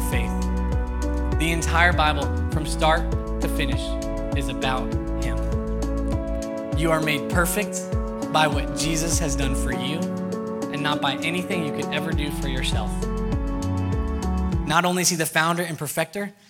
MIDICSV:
0, 0, Header, 1, 6, 480
1, 0, Start_track
1, 0, Tempo, 600000
1, 98, Time_signature, 4, 2, 24, 8
1, 11782, End_track
2, 0, Start_track
2, 0, Title_t, "String quartet"
2, 0, Program_c, 0, 48
2, 0, Note_on_c, 0, 54, 82
2, 0, Note_on_c, 0, 62, 72
2, 0, Note_on_c, 0, 71, 92
2, 1982, Note_off_c, 0, 62, 0
2, 1985, Note_off_c, 0, 71, 0
2, 1988, Note_off_c, 0, 54, 0
2, 2009, Note_on_c, 0, 73, 84
2, 2010, Note_on_c, 0, 57, 78
2, 2014, Note_on_c, 0, 64, 73
2, 5822, Note_off_c, 0, 57, 0
2, 5824, Note_off_c, 0, 64, 0
2, 5857, Note_on_c, 0, 54, 77
2, 5858, Note_on_c, 0, 50, 75
2, 9661, Note_off_c, 0, 73, 0
2, 9666, Note_off_c, 0, 50, 0
2, 9691, Note_on_c, 0, 64, 74
2, 9694, Note_on_c, 0, 69, 88
2, 11782, Note_off_c, 0, 54, 0
2, 11782, Note_off_c, 0, 64, 0
2, 11782, Note_off_c, 0, 69, 0
2, 11782, End_track
3, 0, Start_track
3, 0, Title_t, "Upright piano"
3, 0, Program_c, 1, 0
3, 0, Control_c, 1, 64, 127
3, 0, Note_on_c, 1, 59, 70
3, 0, Note_on_c, 1, 62, 77
3, 0, Note_on_c, 1, 66, 90
3, 95, Note_on_c, 1, 54, 78
3, 324, Note_off_c, 1, 54, 0
3, 576, Note_off_c, 1, 59, 0
3, 576, Note_on_c, 1, 59, 74
3, 805, Note_off_c, 1, 59, 0
3, 816, Note_off_c, 1, 62, 0
3, 816, Note_on_c, 1, 62, 78
3, 1045, Note_off_c, 1, 62, 0
3, 1057, Note_off_c, 1, 66, 0
3, 1057, Note_on_c, 1, 66, 95
3, 1285, Note_off_c, 1, 66, 0
3, 1537, Note_on_c, 1, 62, 73
3, 1674, Note_off_c, 1, 62, 0
3, 1777, Note_on_c, 1, 59, 72
3, 1914, Note_off_c, 1, 59, 0
3, 2018, Note_on_c, 1, 52, 79
3, 2028, Control_c, 1, 64, 0
3, 2157, Control_c, 1, 64, 127
3, 2246, Note_off_c, 1, 52, 0
3, 2496, Note_on_c, 1, 57, 77
3, 2725, Note_off_c, 1, 57, 0
3, 2739, Note_on_c, 1, 61, 78
3, 2966, Note_off_c, 1, 61, 0
3, 2979, Note_on_c, 1, 64, 97
3, 3206, Note_off_c, 1, 64, 0
3, 3457, Note_on_c, 1, 61, 78
3, 3594, Note_off_c, 1, 61, 0
3, 3698, Note_on_c, 1, 57, 78
3, 3834, Note_off_c, 1, 57, 0
3, 3940, Note_on_c, 1, 52, 82
3, 4167, Note_off_c, 1, 52, 0
3, 4421, Note_on_c, 1, 57, 76
3, 4647, Note_off_c, 1, 57, 0
3, 4660, Note_on_c, 1, 61, 81
3, 4887, Note_off_c, 1, 61, 0
3, 4899, Note_on_c, 1, 64, 95
3, 5126, Note_off_c, 1, 64, 0
3, 5378, Note_on_c, 1, 61, 76
3, 5515, Note_off_c, 1, 61, 0
3, 5617, Note_on_c, 1, 57, 75
3, 5754, Note_off_c, 1, 57, 0
3, 5856, Note_on_c, 1, 54, 86
3, 5869, Control_c, 1, 64, 0
3, 6029, Control_c, 1, 64, 127
3, 6085, Note_off_c, 1, 54, 0
3, 6336, Note_on_c, 1, 57, 78
3, 6565, Note_off_c, 1, 57, 0
3, 6576, Note_on_c, 1, 61, 77
3, 6805, Note_off_c, 1, 61, 0
3, 6815, Note_on_c, 1, 62, 97
3, 7044, Note_off_c, 1, 62, 0
3, 7296, Note_on_c, 1, 61, 78
3, 7434, Note_off_c, 1, 61, 0
3, 7537, Note_on_c, 1, 57, 75
3, 7674, Note_off_c, 1, 57, 0
3, 7778, Note_on_c, 1, 54, 84
3, 8006, Note_off_c, 1, 54, 0
3, 8257, Note_on_c, 1, 57, 73
3, 8486, Note_off_c, 1, 57, 0
3, 8496, Note_on_c, 1, 61, 78
3, 8725, Note_off_c, 1, 61, 0
3, 8735, Note_on_c, 1, 62, 93
3, 8964, Note_off_c, 1, 62, 0
3, 9217, Note_on_c, 1, 57, 75
3, 9354, Note_off_c, 1, 57, 0
3, 9454, Note_on_c, 1, 54, 75
3, 9593, Note_off_c, 1, 54, 0
3, 9694, Note_on_c, 1, 52, 88
3, 9709, Control_c, 1, 64, 0
3, 9844, Control_c, 1, 64, 127
3, 9924, Note_off_c, 1, 52, 0
3, 10177, Note_on_c, 1, 54, 79
3, 10405, Note_off_c, 1, 54, 0
3, 10417, Note_on_c, 1, 57, 83
3, 10645, Note_off_c, 1, 57, 0
3, 10658, Note_on_c, 1, 61, 94
3, 10886, Note_off_c, 1, 61, 0
3, 11139, Note_on_c, 1, 57, 77
3, 11275, Note_off_c, 1, 57, 0
3, 11379, Note_on_c, 1, 54, 75
3, 11515, Note_off_c, 1, 54, 0
3, 11619, Note_on_c, 1, 52, 86
3, 11782, Note_off_c, 1, 52, 0
3, 11782, End_track
4, 0, Start_track
4, 0, Title_t, "Sub bass"
4, 0, Program_c, 2, 38
4, 96, Note_on_c, 2, 35, 100
4, 1259, Note_off_c, 2, 35, 0
4, 1293, Note_on_c, 2, 38, 96
4, 1738, Note_off_c, 2, 38, 0
4, 1777, Note_on_c, 2, 40, 101
4, 1970, Note_off_c, 2, 40, 0
4, 2018, Note_on_c, 2, 33, 93
4, 3180, Note_off_c, 2, 33, 0
4, 3217, Note_on_c, 2, 28, 95
4, 3410, Note_off_c, 2, 28, 0
4, 3457, Note_on_c, 2, 28, 93
4, 3650, Note_off_c, 2, 28, 0
4, 3700, Note_on_c, 2, 28, 85
4, 3892, Note_off_c, 2, 28, 0
4, 3937, Note_on_c, 2, 33, 100
4, 5100, Note_off_c, 2, 33, 0
4, 7055, Note_on_c, 2, 26, 112
4, 7379, Note_off_c, 2, 26, 0
4, 7416, Note_on_c, 2, 33, 110
4, 7739, Note_off_c, 2, 33, 0
4, 9697, Note_on_c, 2, 30, 101
4, 10860, Note_off_c, 2, 30, 0
4, 10896, Note_on_c, 2, 42, 98
4, 11137, Note_on_c, 2, 37, 88
4, 11149, Note_off_c, 2, 42, 0
4, 11331, Note_off_c, 2, 37, 0
4, 11379, Note_on_c, 2, 37, 83
4, 11572, Note_off_c, 2, 37, 0
4, 11618, Note_on_c, 2, 30, 99
4, 11782, Note_off_c, 2, 30, 0
4, 11782, End_track
5, 0, Start_track
5, 0, Title_t, "Swell"
5, 0, Program_c, 3, 103
5, 8735, Note_on_c, 3, 60, 62
5, 9696, Note_off_c, 3, 60, 0
5, 11782, End_track
6, 0, Start_track
6, 0, Title_t, "Drums"
6, 96, Note_on_c, 9, 42, 47
6, 97, Note_on_c, 9, 36, 110
6, 176, Note_off_c, 9, 42, 0
6, 177, Note_off_c, 9, 36, 0
6, 216, Note_on_c, 9, 42, 22
6, 296, Note_off_c, 9, 42, 0
6, 335, Note_on_c, 9, 42, 72
6, 415, Note_off_c, 9, 42, 0
6, 455, Note_on_c, 9, 42, 32
6, 535, Note_off_c, 9, 42, 0
6, 576, Note_on_c, 9, 36, 104
6, 576, Note_on_c, 9, 42, 40
6, 656, Note_off_c, 9, 36, 0
6, 656, Note_off_c, 9, 42, 0
6, 696, Note_on_c, 9, 42, 21
6, 776, Note_off_c, 9, 42, 0
6, 816, Note_on_c, 9, 42, 73
6, 896, Note_off_c, 9, 42, 0
6, 936, Note_on_c, 9, 42, 31
6, 1016, Note_off_c, 9, 42, 0
6, 1056, Note_on_c, 9, 36, 105
6, 1058, Note_on_c, 9, 42, 43
6, 1136, Note_off_c, 9, 36, 0
6, 1138, Note_off_c, 9, 42, 0
6, 1179, Note_on_c, 9, 42, 22
6, 1259, Note_off_c, 9, 42, 0
6, 1299, Note_on_c, 9, 42, 79
6, 1379, Note_off_c, 9, 42, 0
6, 1420, Note_on_c, 9, 42, 33
6, 1500, Note_off_c, 9, 42, 0
6, 1537, Note_on_c, 9, 36, 104
6, 1537, Note_on_c, 9, 42, 46
6, 1617, Note_off_c, 9, 36, 0
6, 1617, Note_off_c, 9, 42, 0
6, 1657, Note_on_c, 9, 42, 24
6, 1737, Note_off_c, 9, 42, 0
6, 1775, Note_on_c, 9, 42, 75
6, 1855, Note_off_c, 9, 42, 0
6, 1896, Note_on_c, 9, 42, 30
6, 1976, Note_off_c, 9, 42, 0
6, 2016, Note_on_c, 9, 42, 44
6, 2018, Note_on_c, 9, 36, 101
6, 2096, Note_off_c, 9, 42, 0
6, 2098, Note_off_c, 9, 36, 0
6, 2135, Note_on_c, 9, 42, 21
6, 2215, Note_off_c, 9, 42, 0
6, 2256, Note_on_c, 9, 42, 68
6, 2336, Note_off_c, 9, 42, 0
6, 2376, Note_on_c, 9, 42, 31
6, 2456, Note_off_c, 9, 42, 0
6, 2495, Note_on_c, 9, 42, 41
6, 2498, Note_on_c, 9, 36, 104
6, 2575, Note_off_c, 9, 42, 0
6, 2578, Note_off_c, 9, 36, 0
6, 2617, Note_on_c, 9, 42, 21
6, 2697, Note_off_c, 9, 42, 0
6, 2737, Note_on_c, 9, 42, 69
6, 2817, Note_off_c, 9, 42, 0
6, 2857, Note_on_c, 9, 42, 29
6, 2937, Note_off_c, 9, 42, 0
6, 2976, Note_on_c, 9, 42, 41
6, 2978, Note_on_c, 9, 36, 105
6, 3056, Note_off_c, 9, 42, 0
6, 3058, Note_off_c, 9, 36, 0
6, 3097, Note_on_c, 9, 42, 21
6, 3177, Note_off_c, 9, 42, 0
6, 3216, Note_on_c, 9, 42, 75
6, 3296, Note_off_c, 9, 42, 0
6, 3337, Note_on_c, 9, 42, 30
6, 3417, Note_off_c, 9, 42, 0
6, 3457, Note_on_c, 9, 42, 41
6, 3458, Note_on_c, 9, 36, 104
6, 3537, Note_off_c, 9, 42, 0
6, 3538, Note_off_c, 9, 36, 0
6, 3578, Note_on_c, 9, 42, 22
6, 3658, Note_off_c, 9, 42, 0
6, 3698, Note_on_c, 9, 42, 73
6, 3778, Note_off_c, 9, 42, 0
6, 3818, Note_on_c, 9, 42, 31
6, 3898, Note_off_c, 9, 42, 0
6, 3937, Note_on_c, 9, 36, 99
6, 3938, Note_on_c, 9, 42, 42
6, 4017, Note_off_c, 9, 36, 0
6, 4018, Note_off_c, 9, 42, 0
6, 4057, Note_on_c, 9, 42, 21
6, 4137, Note_off_c, 9, 42, 0
6, 4177, Note_on_c, 9, 42, 71
6, 4257, Note_off_c, 9, 42, 0
6, 4298, Note_on_c, 9, 42, 31
6, 4378, Note_off_c, 9, 42, 0
6, 4417, Note_on_c, 9, 36, 100
6, 4417, Note_on_c, 9, 42, 41
6, 4497, Note_off_c, 9, 36, 0
6, 4497, Note_off_c, 9, 42, 0
6, 4537, Note_on_c, 9, 42, 20
6, 4617, Note_off_c, 9, 42, 0
6, 4658, Note_on_c, 9, 42, 66
6, 4738, Note_off_c, 9, 42, 0
6, 4779, Note_on_c, 9, 42, 30
6, 4859, Note_off_c, 9, 42, 0
6, 4898, Note_on_c, 9, 36, 101
6, 4899, Note_on_c, 9, 42, 40
6, 4978, Note_off_c, 9, 36, 0
6, 4979, Note_off_c, 9, 42, 0
6, 5020, Note_on_c, 9, 42, 20
6, 5100, Note_off_c, 9, 42, 0
6, 5138, Note_on_c, 9, 42, 76
6, 5218, Note_off_c, 9, 42, 0
6, 5260, Note_on_c, 9, 42, 29
6, 5340, Note_off_c, 9, 42, 0
6, 5378, Note_on_c, 9, 36, 103
6, 5381, Note_on_c, 9, 42, 42
6, 5458, Note_off_c, 9, 36, 0
6, 5461, Note_off_c, 9, 42, 0
6, 5501, Note_on_c, 9, 42, 20
6, 5581, Note_off_c, 9, 42, 0
6, 5619, Note_on_c, 9, 42, 71
6, 5699, Note_off_c, 9, 42, 0
6, 5739, Note_on_c, 9, 42, 29
6, 5819, Note_off_c, 9, 42, 0
6, 5857, Note_on_c, 9, 36, 96
6, 5858, Note_on_c, 9, 42, 42
6, 5937, Note_off_c, 9, 36, 0
6, 5938, Note_off_c, 9, 42, 0
6, 5978, Note_on_c, 9, 42, 19
6, 6058, Note_off_c, 9, 42, 0
6, 6097, Note_on_c, 9, 42, 69
6, 6177, Note_off_c, 9, 42, 0
6, 6218, Note_on_c, 9, 42, 30
6, 6298, Note_off_c, 9, 42, 0
6, 6337, Note_on_c, 9, 36, 101
6, 6340, Note_on_c, 9, 42, 39
6, 6417, Note_off_c, 9, 36, 0
6, 6420, Note_off_c, 9, 42, 0
6, 6460, Note_on_c, 9, 42, 19
6, 6540, Note_off_c, 9, 42, 0
6, 6578, Note_on_c, 9, 42, 66
6, 6658, Note_off_c, 9, 42, 0
6, 6697, Note_on_c, 9, 42, 28
6, 6777, Note_off_c, 9, 42, 0
6, 6817, Note_on_c, 9, 36, 100
6, 6817, Note_on_c, 9, 42, 41
6, 6897, Note_off_c, 9, 36, 0
6, 6897, Note_off_c, 9, 42, 0
6, 6938, Note_on_c, 9, 42, 20
6, 7018, Note_off_c, 9, 42, 0
6, 7056, Note_on_c, 9, 42, 73
6, 7136, Note_off_c, 9, 42, 0
6, 7178, Note_on_c, 9, 42, 28
6, 7258, Note_off_c, 9, 42, 0
6, 7297, Note_on_c, 9, 36, 101
6, 7297, Note_on_c, 9, 42, 41
6, 7377, Note_off_c, 9, 36, 0
6, 7377, Note_off_c, 9, 42, 0
6, 7417, Note_on_c, 9, 42, 19
6, 7497, Note_off_c, 9, 42, 0
6, 7537, Note_on_c, 9, 42, 68
6, 7617, Note_off_c, 9, 42, 0
6, 7659, Note_on_c, 9, 42, 30
6, 7739, Note_off_c, 9, 42, 0
6, 7778, Note_on_c, 9, 42, 45
6, 7858, Note_off_c, 9, 42, 0
6, 7898, Note_on_c, 9, 42, 19
6, 7978, Note_off_c, 9, 42, 0
6, 8018, Note_on_c, 9, 42, 70
6, 8098, Note_off_c, 9, 42, 0
6, 8137, Note_on_c, 9, 42, 30
6, 8217, Note_off_c, 9, 42, 0
6, 8258, Note_on_c, 9, 42, 40
6, 8338, Note_off_c, 9, 42, 0
6, 8376, Note_on_c, 9, 42, 19
6, 8456, Note_off_c, 9, 42, 0
6, 8497, Note_on_c, 9, 42, 65
6, 8577, Note_off_c, 9, 42, 0
6, 8616, Note_on_c, 9, 42, 30
6, 8696, Note_off_c, 9, 42, 0
6, 8738, Note_on_c, 9, 42, 40
6, 8818, Note_off_c, 9, 42, 0
6, 8858, Note_on_c, 9, 42, 21
6, 8938, Note_off_c, 9, 42, 0
6, 8977, Note_on_c, 9, 42, 73
6, 9057, Note_off_c, 9, 42, 0
6, 9098, Note_on_c, 9, 42, 30
6, 9178, Note_off_c, 9, 42, 0
6, 9218, Note_on_c, 9, 42, 40
6, 9298, Note_off_c, 9, 42, 0
6, 9339, Note_on_c, 9, 42, 22
6, 9419, Note_off_c, 9, 42, 0
6, 9458, Note_on_c, 9, 42, 72
6, 9538, Note_off_c, 9, 42, 0
6, 9578, Note_on_c, 9, 42, 31
6, 9658, Note_off_c, 9, 42, 0
6, 9697, Note_on_c, 9, 36, 103
6, 9699, Note_on_c, 9, 42, 44
6, 9777, Note_off_c, 9, 36, 0
6, 9779, Note_off_c, 9, 42, 0
6, 9818, Note_on_c, 9, 42, 20
6, 9898, Note_off_c, 9, 42, 0
6, 9936, Note_on_c, 9, 42, 74
6, 10016, Note_off_c, 9, 42, 0
6, 10056, Note_on_c, 9, 42, 31
6, 10136, Note_off_c, 9, 42, 0
6, 10177, Note_on_c, 9, 36, 106
6, 10177, Note_on_c, 9, 42, 44
6, 10257, Note_off_c, 9, 36, 0
6, 10257, Note_off_c, 9, 42, 0
6, 10296, Note_on_c, 9, 42, 21
6, 10376, Note_off_c, 9, 42, 0
6, 10417, Note_on_c, 9, 42, 69
6, 10497, Note_off_c, 9, 42, 0
6, 10538, Note_on_c, 9, 42, 31
6, 10618, Note_off_c, 9, 42, 0
6, 10658, Note_on_c, 9, 36, 109
6, 10659, Note_on_c, 9, 42, 43
6, 10738, Note_off_c, 9, 36, 0
6, 10739, Note_off_c, 9, 42, 0
6, 10778, Note_on_c, 9, 42, 22
6, 10858, Note_off_c, 9, 42, 0
6, 10899, Note_on_c, 9, 42, 76
6, 10979, Note_off_c, 9, 42, 0
6, 11019, Note_on_c, 9, 42, 30
6, 11099, Note_off_c, 9, 42, 0
6, 11138, Note_on_c, 9, 36, 101
6, 11140, Note_on_c, 9, 42, 44
6, 11218, Note_off_c, 9, 36, 0
6, 11220, Note_off_c, 9, 42, 0
6, 11261, Note_on_c, 9, 42, 22
6, 11341, Note_off_c, 9, 42, 0
6, 11380, Note_on_c, 9, 42, 74
6, 11460, Note_off_c, 9, 42, 0
6, 11500, Note_on_c, 9, 42, 30
6, 11580, Note_off_c, 9, 42, 0
6, 11618, Note_on_c, 9, 36, 104
6, 11621, Note_on_c, 9, 42, 45
6, 11698, Note_off_c, 9, 36, 0
6, 11701, Note_off_c, 9, 42, 0
6, 11741, Note_on_c, 9, 42, 22
6, 11782, Note_off_c, 9, 42, 0
6, 11782, End_track
0, 0, End_of_file